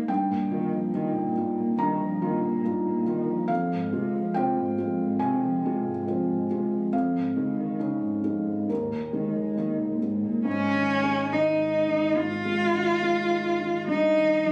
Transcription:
0.00 0.11 D#3 soft
0.00 0.11 A#3 soft
0.00 0.11 D#4 soft
0.00 0.11 F5 medium
0.08 0.31 G2 medium
0.08 1.74 G2 medium
0.08 1.74 G5 medium
0.30 0.53 A#2 medium
0.51 0.75 D#3 medium
0.51 0.89 A#3 soft
0.51 0.90 F4 soft
0.74 0.96 F3 soft
0.94 1.17 D#3 medium
0.94 1.32 D#4 soft
0.94 1.32 F4 soft
1.15 1.38 A#2 medium
1.37 1.60 G2 medium
1.37 1.75 A#3 soft
1.37 1.75 F4 soft
1.58 1.79 A#2 soft
1.78 3.45 G2 soft
1.78 2.03 D#3 medium
1.78 3.02 A#5 medium
2.02 2.24 F3 medium
2.22 2.45 D#3 medium
2.22 2.60 A#3 soft
2.22 2.60 F4 medium
2.43 2.67 A#2 medium
2.65 2.88 G2 medium
2.65 3.03 D#4 soft
2.65 3.03 F4 soft
2.87 3.10 A#2 soft
3.07 3.31 D#3 medium
3.07 3.45 A#3 soft
3.07 3.45 F4 soft
3.29 3.50 F3 medium
3.48 5.17 F2 medium
3.48 3.74 F2 medium
3.48 4.30 F5 medium
3.73 3.96 G#2 soft
3.92 4.18 C3 medium
3.92 4.31 G#3 soft
3.92 4.31 F4 soft
4.16 4.40 F3 medium
4.34 4.61 C3 medium
4.34 4.74 C4 soft
4.34 4.75 F4 soft
4.34 5.16 G5 medium
4.60 4.82 G#2 medium
4.78 5.02 F2 soft
4.78 5.17 G#3 soft
4.78 5.17 F4 soft
5.01 5.21 G#2 soft
5.19 5.44 C3 soft
5.19 5.90 C3 soft
5.19 6.88 G#5 medium
5.43 5.66 F3 medium
5.64 5.87 C3 soft
5.64 6.03 G#3 soft
5.64 6.04 F4 soft
5.85 6.08 G#2 soft
6.07 6.29 F2 soft
6.07 6.46 C4 soft
6.07 6.46 F4 soft
6.28 6.51 G#2 soft
6.50 6.74 C3 soft
6.50 6.89 G#3 soft
6.50 6.89 F4 soft
6.72 6.93 F3 soft
6.93 8.65 F2 soft
6.93 7.17 F2 medium
6.93 8.65 F5 medium
7.15 7.38 G#2 soft
7.36 7.60 C#3 soft
7.36 7.76 G#3 soft
7.36 7.77 D#4 soft
7.59 7.81 D#3 soft
7.79 8.05 C#3 soft
7.79 8.20 C#4 soft
7.79 8.20 D#4 soft
8.03 8.27 G#2 soft
8.24 8.48 F2 soft
8.24 8.65 G#3 soft
8.24 8.65 D#4 soft
8.47 8.69 G#2 soft
8.68 10.42 D#2 soft
8.68 8.93 G#2 soft
8.68 9.55 A#4 soft
8.91 9.16 A#2 soft
9.13 9.37 D#3 soft
9.13 9.54 G#3 soft
9.13 9.54 D#4 soft
9.35 9.60 G#3 soft
9.57 9.83 D#3 soft
9.57 9.98 A#3 soft
9.57 9.98 D#4 soft
9.81 10.03 A#2 soft
10.02 10.26 G#2 soft
10.02 10.42 G#3 soft
10.02 10.42 D#4 soft
10.24 10.45 A#2 soft
10.45 12.12 G#2 medium
10.45 11.34 C#4 loud
10.74 11.20 D#3 soft
11.03 11.49 G#3 soft
11.32 11.77 D#3 medium
11.32 12.19 D#4 medium
11.60 12.05 D#4 soft
11.88 12.33 D#3 soft
12.16 13.83 G#2 soft
12.16 13.87 F4 loud
12.45 12.91 G#3 soft
12.74 13.19 D#3 medium
13.02 13.48 G#3 medium
13.31 13.76 D#4 medium
13.60 13.88 D#3 soft
13.88 14.51 G2 medium
13.88 14.51 D#4 loud
14.17 14.51 D#3 soft
14.45 14.51 F3 soft

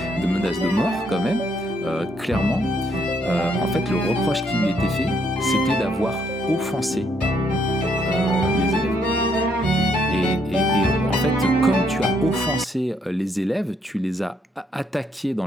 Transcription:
0.00 2.28 B1 medium
0.00 0.25 B2 soft
0.00 0.17 E3 medium
0.00 0.18 E5 medium
0.16 0.48 F3 medium
0.16 0.40 D4 soft
0.16 0.47 F5 medium
0.31 0.55 F4 soft
0.46 0.78 B3 medium
0.46 0.71 G4 soft
0.46 0.78 B5 medium
0.61 0.86 D5 soft
0.77 1.10 A3 medium
0.77 1.02 F5 soft
0.77 1.07 A5 medium
0.92 1.17 G5 soft
1.08 2.01 G3 medium
1.08 1.33 F5 soft
1.08 1.99 G5 medium
1.39 1.64 D5 soft
1.54 1.79 G4 medium
1.70 1.95 F4 soft
1.86 2.10 D4 soft
2.00 2.25 B2 soft
2.16 2.31 D4 soft
2.31 3.50 C2 medium
2.31 2.40 E3 medium
2.31 2.60 E5 medium
2.46 2.71 G2 soft
2.62 2.71 G3 medium
2.62 2.87 C4 soft
2.62 2.91 G5 medium
2.77 3.02 E4 soft
2.92 3.01 E3 medium
2.92 3.17 G4 soft
2.92 3.22 E5 medium
3.08 3.33 C5 soft
3.23 3.56 F3 medium
3.23 3.48 E5 medium
3.23 3.55 F5 medium
3.38 3.54 G5 medium
3.54 4.74 B1 medium
3.54 3.85 G3 medium
3.54 3.84 G5 medium
3.69 3.94 B2 soft
3.84 4.16 G#3 medium
3.84 4.10 D4 soft
3.84 4.16 G#5 medium
4.00 4.25 F4 medium
4.15 4.24 G3 medium
4.15 4.41 D4 medium
4.15 4.46 G5 medium
4.31 4.56 D5 soft
4.47 4.77 F3 medium
4.47 4.71 F5 medium
4.47 4.76 F5 medium
4.63 4.78 D5 medium
4.76 7.17 C2 medium
4.76 4.86 E3 medium
4.76 5.09 E5 medium
4.93 5.18 G2 medium
5.07 5.17 G3 medium
5.07 5.32 C4 soft
5.07 5.38 G5 medium
5.23 5.48 E4 soft
5.38 5.71 C4 medium
5.38 5.63 G4 medium
5.38 5.68 C6 loud
5.54 5.78 C5 medium
5.69 6.03 A3 medium
5.69 5.94 E5 medium
5.69 5.78 A5 medium
5.84 6.09 G5 medium
5.99 6.91 G3 medium
5.99 6.24 E5 medium
5.99 6.89 G5 medium
6.14 6.39 G5 medium
6.29 6.54 C5 soft
6.44 6.69 G4 medium
6.59 6.84 E4 medium
6.75 6.99 C4 medium
6.91 7.15 G2 medium
7.06 7.21 C4 soft
7.21 8.39 C2 medium
7.21 7.54 E3 medium
7.21 7.29 E5 medium
7.38 7.61 G2 medium
7.50 7.76 G3 medium
7.50 7.83 G3 medium
7.50 7.82 G5 medium
7.68 7.92 E4 medium
7.81 8.14 E3 medium
7.81 8.07 A4 medium
7.81 8.13 E5 medium
7.98 8.22 G4 medium
8.12 8.44 F#3 medium
8.12 8.37 E5 medium
8.12 8.44 F#5 medium
8.27 8.42 A5 medium
8.42 9.59 C#2 medium
8.42 8.74 G3 medium
8.42 8.72 G5 loud
8.58 8.82 C#3 medium
8.72 8.96 G3 medium
8.72 9.04 A3 medium
8.72 8.81 A5 medium
8.87 9.11 E4 medium
9.02 9.32 A#3 medium
9.02 9.26 A#4 medium
9.02 9.32 A#5 medium
9.18 9.42 G4 medium
9.33 9.65 A#3 medium
9.33 9.57 E5 medium
9.33 9.41 A#5 medium
9.48 9.63 A#5 medium
9.62 10.79 D2 medium
9.62 9.92 F#3 medium
9.62 9.95 F#5 loud
9.78 10.02 A2 medium
9.93 10.22 A3 medium
9.93 10.17 A3 medium
9.93 10.22 A5 medium
10.08 10.32 D4 medium
10.23 10.31 F#3 medium
10.23 10.47 A4 medium
10.23 10.31 F#5 loud
10.39 10.63 D4 medium
10.54 10.84 G3 medium
10.54 10.77 D5 medium
10.54 10.83 G5 loud
10.69 10.84 A5 medium
10.83 12.00 C2 medium
10.83 11.13 A3 medium
10.83 10.91 A5 loud
10.99 11.23 C3 medium
11.13 11.37 A3 medium
11.13 11.45 B3 loud
11.13 11.21 B5 loud
11.29 11.53 D4 medium
11.42 11.74 C4 loud
11.42 11.68 F#4 medium
11.42 11.50 C6 medium
11.59 11.82 A4 medium
11.73 12.02 A3 medium
11.73 11.97 D5 medium
11.73 11.81 A5 medium
11.89 12.04 F#5 medium
12.02 12.64 B1 medium
12.02 12.35 G3 medium
12.02 12.10 G5 loud
12.20 12.43 B2 medium
12.33 12.58 B3 medium
12.33 12.64 B3 medium
12.33 12.62 B5 medium
12.49 12.64 D4 medium

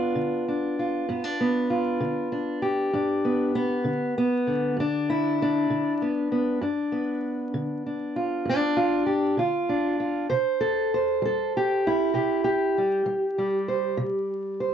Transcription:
0.00 1.09 B3 medium
0.00 0.46 D4 soft
0.00 0.79 F4 medium
0.15 0.71 D3 medium
0.48 1.09 D4 medium
0.79 1.70 F4 medium
1.09 1.64 G2 medium
1.09 1.24 B3 medium
1.24 2.31 D4 soft
1.40 3.24 B3 medium
1.70 2.62 F4 medium
2.00 2.56 D3 medium
2.32 2.93 D4 medium
2.62 5.09 G4 medium
2.93 3.48 G2 medium
2.93 3.55 D4 medium
3.25 3.54 B3 soft
3.55 4.16 B3 medium
3.84 4.40 D3 medium
4.18 4.78 B3 medium
4.47 5.69 D3 soft
4.77 5.32 G2 medium
4.77 5.40 D4 loud
5.10 6.01 E4 medium
5.42 6.61 D4 medium
5.70 6.25 D3 medium
6.02 6.30 B3 soft
6.32 6.58 B3 soft
6.61 7.16 G2 medium
6.61 7.84 D4 medium
6.92 10.26 B3 soft
7.54 8.09 D3 medium
7.86 8.47 D4 soft
8.16 8.76 F4 soft
8.45 9.01 G2 medium
8.45 9.39 D4 medium
8.77 9.06 F4 medium
9.06 9.37 G4 medium
9.37 9.93 D3 medium
9.37 9.99 F4 medium
9.69 10.26 D4 soft
10.00 10.26 F4 soft
10.30 10.85 C3 medium
10.30 10.91 C5 medium
10.61 11.22 A4 medium
10.94 11.85 C5 medium
11.22 11.77 G3 medium
11.22 11.54 A4 medium
11.57 12.13 G4 medium
11.87 12.77 E4 medium
12.14 12.69 C3 medium
12.14 12.43 G4 medium
12.44 14.29 G4 medium
12.78 13.05 G3 soft
13.06 13.37 G3 medium
13.38 14.74 G3 medium
13.68 13.95 C5 soft
13.97 14.53 C3 medium
14.60 14.74 C5 soft

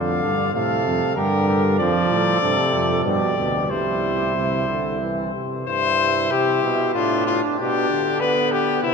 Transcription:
0.00 0.22 F2 medium
0.00 0.53 D3 medium
0.00 0.53 D5 medium
0.00 0.53 F5 medium
0.23 0.54 G2 medium
0.54 0.85 A2 medium
0.54 1.17 C3 medium
0.54 1.15 A4 medium
0.54 1.15 F5 medium
0.87 1.00 F2 medium
1.16 1.81 G2 medium
1.16 1.78 D3 medium
1.16 1.47 G4 medium
1.16 1.77 A#4 medium
1.48 1.62 G4 medium
1.79 2.10 F2 medium
1.79 2.40 F3 medium
1.79 3.03 A4 medium
1.79 3.03 D5 medium
2.11 2.41 A2 medium
2.42 2.56 G2 medium
2.42 3.07 C3 medium
2.73 3.05 F2 medium
3.05 3.20 G2 medium
3.05 3.36 B2 medium
3.05 3.69 G4 medium
3.05 3.72 D5 medium
3.37 3.70 D2 medium
3.37 3.70 B2 medium
3.70 5.32 C2 medium
3.70 4.35 G3 medium
3.70 5.32 E4 medium
3.70 5.35 C5 medium
4.36 4.68 C3 medium
4.68 5.01 D3 medium
5.01 5.34 E3 medium
5.34 5.66 C3 medium
5.67 6.32 G2 medium
5.67 6.90 E4 medium
5.67 6.33 C5 loud
6.31 6.62 C3 medium
6.31 6.93 G4 medium
6.63 6.94 B2 medium
6.94 7.42 A2 medium
6.94 7.57 D4 medium
6.94 7.25 F4 medium
7.27 7.41 F4 medium
7.58 7.89 B2 medium
7.58 8.20 D4 medium
7.58 8.22 G4 medium
7.90 8.82 D3 medium
8.20 8.83 B3 medium
8.20 8.53 B4 medium
8.52 8.82 G4 medium
8.83 8.94 C3 medium
8.83 8.94 C4 medium
8.83 8.94 E4 loud

